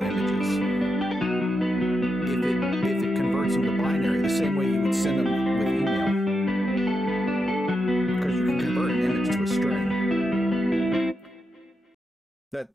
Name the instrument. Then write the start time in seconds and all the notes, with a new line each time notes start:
clean electric guitar
Already playing: G3 B3 A4
0.00 C4
0.10 D4
0.20 B3
0.40 D4
0.61 B3
0.81 D4
1.01 G4
1.11 A4
1.21 F#3 D#4
1.41 F#3
1.61 B3
1.81 F#3
2.02 B3
2.22 F#3
2.42 B3
2.62 C#4
2.73 D#4
2.83 G3 E4
3.03 G3
3.24 B3
3.44 G3
3.63 B3
3.84 G3
4.04 B3
4.24 E4
4.43 G3
4.64 E4
4.85 C4
5.05 E4
5.26 G4
5.46 C4
5.66 E4
5.87 G4
6.06 G3
6.27 D4
6.47 B3
6.67 C4
6.77 D4
6.87 A4
7.07 B3
7.27 D4
7.48 A4
7.68 F#3
7.88 B3
8.08 F#3
8.28 B3
8.48 C#4
8.59 D#4
8.69 F#3
8.89 B3
9.09 D#4
9.29 G3
9.50 B3
9.71 G3
9.90 B3
10.11 E4
10.32 G3
10.52 B3
10.72 E4
10.92 G3 C4 E4